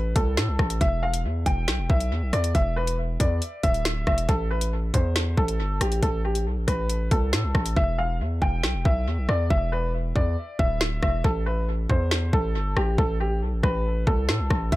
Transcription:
Already playing: 808-style bass A1, upright piano B4
0.16 808-style bass C2, upright piano A4, kick, closed hi-hat
0.37 808-style bass A2, snare, closed hi-hat
0.48 808-style bass C2
0.59 808-style bass A1, kick, cross-stick
0.70 closed hi-hat
0.81 808-style bass E1, upright piano E5, kick, closed hi-hat
1.03 upright piano F5
1.14 closed hi-hat
1.24 808-style bass E2
1.46 808-style bass E1, upright piano G5, kick, closed hi-hat
1.68 808-style bass B1, snare, closed hi-hat
1.79 808-style bass E1
1.90 808-style bass B1, upright piano E5, kick
2.00 closed hi-hat
2.11 808-style bass E2
2.22 808-style bass B1
2.33 808-style bass E2, upright piano D5, cross-stick, closed hi-hat
2.44 closed hi-hat
2.55 808-style bass E1, upright piano E5, kick, closed hi-hat
2.76 upright piano B4
2.87 closed hi-hat
3.20 808-style bass E2, upright piano D5, kick, closed hi-hat
3.42 closed hi-hat
3.63 808-style bass D1, upright piano E5, kick, closed hi-hat
3.74 closed hi-hat
3.85 snare, closed hi-hat
4.07 808-style bass E1, upright piano E5, kick, cross-stick
4.18 closed hi-hat
4.29 808-style bass A1, upright piano A4, kick, closed hi-hat
4.51 upright piano B4
4.61 closed hi-hat
4.94 808-style bass E2, upright piano C5, kick, closed hi-hat
5.16 snare, closed hi-hat
5.37 808-style bass A1, upright piano A4, kick
5.48 closed hi-hat
5.59 808-style bass G1
5.81 808-style bass A1, upright piano G4, cross-stick, closed hi-hat
5.92 closed hi-hat
6.03 808-style bass A1, upright piano A4, kick, closed hi-hat
6.25 upright piano G4
6.35 closed hi-hat
6.46 808-style bass B1
6.57 808-style bass A1
6.68 808-style bass A1, upright piano B4, kick, cross-stick, closed hi-hat
6.90 closed hi-hat
7.11 808-style bass C2, upright piano A4, kick, closed hi-hat
7.33 808-style bass A2, snare, closed hi-hat
7.44 808-style bass C2
7.55 808-style bass A1, kick, cross-stick
7.66 closed hi-hat
7.77 808-style bass E1, upright piano E5, kick
7.98 upright piano F5
8.20 808-style bass E2
8.42 808-style bass E1, upright piano G5, kick
8.63 808-style bass B1, snare
8.74 808-style bass E1
8.85 808-style bass B1, upright piano E5, kick
9.07 808-style bass E2
9.18 808-style bass B1
9.29 808-style bass E2, upright piano D5, cross-stick
9.50 808-style bass E1, upright piano E5, kick
9.72 upright piano B4
10.16 808-style bass E2, upright piano D5, kick
10.59 808-style bass D1, upright piano E5, kick
10.81 snare
11.03 808-style bass E1, upright piano E5, kick, cross-stick
11.24 808-style bass A1, upright piano A4, kick
11.46 upright piano B4
11.90 808-style bass E2, upright piano C5, kick
12.11 snare
12.33 808-style bass A1, upright piano A4, kick
12.55 808-style bass G1
12.77 808-style bass A1, upright piano G4, cross-stick
12.98 808-style bass A1, upright piano A4, kick
13.20 upright piano G4
13.42 808-style bass B1
13.53 808-style bass A1
13.63 808-style bass A1, upright piano B4, kick, cross-stick
14.07 808-style bass C2, upright piano A4, kick
14.29 808-style bass A2, snare
14.40 808-style bass C2
14.50 808-style bass A1, kick, cross-stick
14.72 808-style bass E1, upright piano E5, kick, closed hi-hat

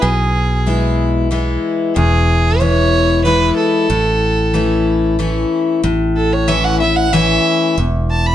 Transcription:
0.01 fingered electric bass B1, steel-string acoustic guitar B2, fiddle G#4
0.66 steel-string acoustic guitar E3 G#3 B3 E4
1.31 steel-string acoustic guitar E3 G#3 B3 E4
1.96 fingered electric bass E1, steel-string acoustic guitar E2, fiddle G#4
2.59 steel-string acoustic guitar E3 G#3 B3 E4, fiddle C#5
3.24 steel-string acoustic guitar E3 G#3 B3 E4, fiddle B4
3.57 fiddle A4
3.90 fingered electric bass A1, steel-string acoustic guitar A2
4.54 steel-string acoustic guitar E3 A3 C#4 E4
5.19 steel-string acoustic guitar E3 A3 C#4 E4
5.83 fingered electric bass A1, steel-string acoustic guitar A2
6.17 fiddle A4
6.33 fiddle C#5
6.48 steel-string acoustic guitar E3 A3 C#4 E4, fiddle E5
6.64 fiddle F#5
6.80 steel-string acoustic guitar C#4 E4, fiddle E5
6.96 fiddle F#5
7.13 steel-string acoustic guitar E3 A3 C#4 E4, fiddle E5
7.78 fingered electric bass E1, steel-string acoustic guitar E2
8.10 fiddle A5
8.26 fiddle B5

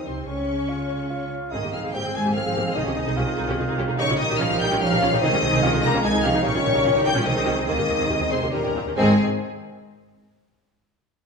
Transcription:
Already playing: bassoon C4
0.05 double bass section C2, trombone section C3, cello section C3, french horn section C4, viola section C4, violin section C5 C6, flute C5
0.25 double bass section C#2, trombone section C#3, cello section C#3, french horn section C#4, bassoon C#4, viola section C#4, flute C#5, violin section C#5 C#6
0.69 bassoon F4
1.10 bassoon F4
1.51 double bass section G#1, cello section D#3, trombone section D#3 G#3, french horn section C4 G#4, viola section C4 G#4, bassoon D#4, flute D#5, violin section D#5 D#6
1.63 double bass section G#1, viola section A#3 G4
1.73 double bass section G#1, cello section F3, viola section C4 G#4, violin section F5 F6, flute F5
1.84 double bass section G#1, viola section C4 G#4
1.94 double bass section G#1, cello section G3, viola section A#3 G4, bassoon C4, violin section G5 G6, flute G5
2.05 double bass section G#1, viola section C4 G#4
2.15 double bass section G#1, cello section G#3, viola section C4 G#4, flute G#5, violin section G#5 G#6
2.26 double bass section G#1, viola section A#3 G4
2.35 double bass section G#1, cello section F3, bassoon C4, viola section C4 G#4, violin section F5 F6, flute F5
2.46 double bass section G#1, viola section C4 G#4
2.56 double bass section G#1, viola section A#3 G4
2.66 double bass section G#1, viola section C4 G#4
2.75 double bass section C2, cello section D#3, viola section D#4 G#4, bassoon D#4, violin section D#5 D#6, flute D#5
2.87 double bass section C2, viola section C#4 G4
2.96 double bass section C2, viola section D#4 G#4
3.06 double bass section C2, viola section D#4 G#4
3.17 double bass section C2, viola section C#4 G4, bassoon F4
3.27 double bass section C2, viola section D#4 G#4
3.37 double bass section C2, viola section D#4 G#4
3.48 double bass section C2, viola section C#4 G4
3.58 double bass section C2, viola section D#4 G#4
3.68 double bass section C2, viola section D#4 G#4
3.79 double bass section C2, viola section C#4 G4
3.88 double bass section C2, viola section D#4 G#4
3.98 double bass section A#1, cello section C#3, trombone section D#3 G3, french horn section A#3 D#4, viola section D#4 G4, bassoon D#4, violin section C#5 C#6, flute C#5
4.09 double bass section A#1, viola section C#4 F4
4.19 double bass section A#1, cello section D#3, viola section D#4 G4, violin section D#5 D#6, flute D#5
4.29 double bass section A#1, viola section D#4 G4
4.40 double bass section A#1, cello section F3, viola section C#4 F4, violin section F5 F6, flute F5
4.50 double bass section A#1, viola section D#4 G4
4.60 double bass section A#1, cello section G3, viola section D#4 G4, flute G5, violin section G5 G6
4.71 double bass section A#1, viola section C#4 F4
4.80 double bass section A#1, cello section F3, bassoon C#4, viola section D#4 G4, flute F5, violin section F5 F6
4.91 double bass section A#1, viola section D#4 G4
5.02 double bass section A#1, viola section C#4 F4
5.12 double bass section A#1, viola section D#4 G4
5.21 double bass section C2, trombone section D#3 G#3, cello section D#3, bassoon C4, french horn section C4 D#4, viola section D#4 G#4, flute D#5, violin section D#5 D#6
5.32 double bass section C2, viola section C#4 G4
5.42 double bass section C2, viola section D#4 G#4
5.52 double bass section C2, viola section D#4 G#4
5.62 double bass section C2, viola section C#4 G4, bassoon F4
5.73 double bass section C2, viola section D#4 G#4
5.83 double bass section C2, cello section A#3, viola section D#4 G#4, violin section A#5 A#6, flute A#5
5.94 double bass section C2, viola section C#4 G4
6.03 double bass section C2, trombone section D#3 G#3, cello section G#3, french horn section C4 D#4, viola section D#4 G#4, bassoon D#4, violin section G#5 G#6, flute G#5
6.14 double bass section C2, viola section D#4 G#4
6.23 double bass section C2, cello section F3, viola section C#4 G4, violin section F5 F6, flute F5
6.34 double bass section C2, viola section D#4 G#4
6.43 double bass section A#1, cello section C#3, trombone section D#3 G3, french horn section A#3 D#4, bassoon C#4, viola section D#4 G4, violin section C#5 C#6, flute C#5
6.55 double bass section A#1, viola section C#4 F4
6.64 double bass section A#1, viola section D#4 G4
6.74 double bass section A#1, viola section D#4 G4
6.85 double bass section A#1, viola section C#4 F4
6.94 double bass section A#1, viola section D#4 G4
7.05 double bass section A#1, cello section G3, viola section D#4 G4, violin section G5 G6, flute G5
7.16 double bass section A#1, viola section C#4 F4
7.24 double bass section C2, cello section D#3, trombone section D#3 G#3, french horn section C4 D#4, bassoon C4, viola section D#4 G#4, violin section D#5 D#6, flute D#5
7.36 double bass section C2, viola section D#4 G#4
7.46 double bass section C2, viola section C#4 G4
7.56 double bass section C2, viola section D#4 G#4
7.66 double bass section D#2, trombone section D#3 G#3, cello section D#3, bassoon A#3, viola section C4 G#4, french horn section C4 D#4, violin section D#5 D#6, flute D#5
7.78 double bass section D#2, viola section A#3 G4
7.89 double bass section D#2, viola section C4 G#4
7.99 double bass section D#2, viola section C4 G#4
8.09 double bass section D#2, bassoon G#3, viola section A#3 G4
8.20 double bass section D#2, viola section C4 G#4
8.30 double bass section D#2, cello section C3, viola section C4 G#4, violin section C5 C6, flute C5
8.42 double bass section D#2, viola section A#3 G4
8.52 double bass section D#2, cello section A#2, trombone section D#3 G3, bassoon G3, french horn section C#4 D#4, viola section C#4 G4, violin section A#4 A#5, flute A#4
8.64 double bass section D#2, viola section C#4 G4
8.76 double bass section D#2, viola section C4 F4
8.86 double bass section D#2, viola section C#4 G4
8.96 double bass section G#1, trombone section D#3 G#3, cello section G#3, french horn section C4 D#4, bassoon C4, viola section C4 G#4, violin section G#4 G#5, flute D#5

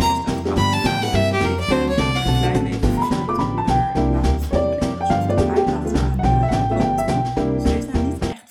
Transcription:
0.00 upright bass E2, hollow-body jazz guitar C3 G3 A#3 E4 G4, fiddle A#5
0.27 upright bass F2, hollow-body jazz guitar C3 G3 A#3 E4 G4, snare, hi-hat pedal
0.45 upright piano G3 B3 D4 F4 G4, snare
0.56 upright bass G2, hollow-body jazz guitar D3 F3 B3 D4 G4, fiddle B5, brush sweep, snare
0.73 fiddle A5
0.84 upright bass A2, hollow-body jazz guitar D3 F3 B3 D4 G4, fiddle G5, snare, hi-hat pedal
1.01 upright piano G3 A#3 C4 E4 G4, fiddle F#5, snare
1.13 upright bass G2, hollow-body jazz guitar C3 G3 A#3 E4 G4, fiddle E5, brush sweep, snare
1.33 fiddle G4
1.40 upright bass F2, hollow-body jazz guitar C3 G3 A#3 E4 G4, fiddle A#4, snare, hi-hat pedal
1.60 fiddle D5
1.68 upright bass D2, hollow-body jazz guitar D3 A3 C4 F#4 A4, upright piano F#3 A3 C4 D4 F#4, fiddle C5, brush sweep, snare
1.89 fiddle C#5
1.98 upright bass C2, hollow-body jazz guitar D3 A3 C4 F#4 A4, fiddle D5, snare, hi-hat pedal
2.15 fiddle F#5, snare
2.25 upright bass B1, hollow-body jazz guitar D3 A3 C4 F#4 A4, brush sweep, snare
2.43 upright piano F#3 A3 C4 D4 F#4
2.54 upright bass A1, hollow-body jazz guitar D3 A3 C4 F#4 A4, hi-hat pedal, mid tom
2.72 snare
2.82 upright bass G1, hollow-body jazz guitar D3 F3 B3 D4 G4, upright piano A3 B3 F4, brush sweep, kick, snare, crash
2.97 upright piano A#5
3.02 upright piano B5
3.10 upright bass F1, hollow-body jazz guitar D3 F3 B3 D4 G4, snare, hi-hat pedal
3.27 upright piano A3 B3 F4 D6
3.39 upright bass A1, hollow-body jazz guitar D3 F3 B3 D4 G4, upright piano B5, brush sweep, snare
3.58 upright piano A5
3.67 upright bass B1, hollow-body jazz guitar D3 F3 B3 D4 G4, upright piano G5, snare, hi-hat pedal
3.85 muted upright bass stroke
3.95 upright bass C2, hollow-body jazz guitar C3 G3 A#3 E4 G4, upright piano A#3 D4 E4, brush sweep, snare
4.24 upright bass D2, hollow-body jazz guitar C3 G3 A#3 E4 G4, snare, hi-hat pedal
4.42 snare
4.51 upright bass E2, hollow-body jazz guitar C3 G3 A#3 E4 G4, upright piano C#5, brush sweep, snare
4.55 upright piano D5
4.81 upright bass F2, hollow-body jazz guitar C3 G3 A#3 E4 G4, snare, hi-hat pedal
5.01 upright piano G5
5.10 upright bass G2, hollow-body jazz guitar D3 F3 B3 D4 G4, upright piano F5, brush sweep, snare
5.28 upright piano A3 B3 F4 D5
5.37 upright bass E2, hollow-body jazz guitar D3 F3 B3 D4 G4, upright piano G4, snare, hi-hat pedal
5.52 upright piano F#4, snare
5.57 upright piano G4
5.66 upright bass D2, hollow-body jazz guitar D3 F3 B3 D4 G4, brush sweep, snare
5.84 upright piano A3 B3 F4
5.94 upright bass C2, hollow-body jazz guitar D3 F3 B3 D4 G4, snare, hi-hat pedal
6.19 upright piano F#5
6.23 upright bass B1, hollow-body jazz guitar D3 F3 B3 D4 G4, upright piano G5, brush sweep, snare
6.43 upright piano E5
6.48 upright bass A1, hollow-body jazz guitar D3 F3, upright piano F#5, snare, hi-hat pedal
6.53 hollow-body jazz guitar B3 D4 G4, upright piano G5
6.70 upright piano A3 B3 F4 E5
6.79 upright bass G1, hollow-body jazz guitar D3 F3 B3 D4 G4, upright piano G5, brush sweep, snare
6.98 upright piano E5
7.08 upright bass B1, hollow-body jazz guitar D3 F3 B3 D4 G4, upright piano G5, snare, hi-hat pedal
7.25 snare
7.37 upright bass C2, hollow-body jazz guitar C3 G3 A#3 E4 G4, upright piano A#3 D4 E4, brush sweep, snare
7.64 upright bass D2, hollow-body jazz guitar C3 G3 A#3 E4 G4, snare, hi-hat pedal
7.83 muted upright bass stroke
7.94 upright bass E2, hollow-body jazz guitar C3 G3 A#3 E4 G4, brush sweep, snare
8.21 upright bass F2, hollow-body jazz guitar C3 G3 A#3 E4 G4, snare, hi-hat pedal

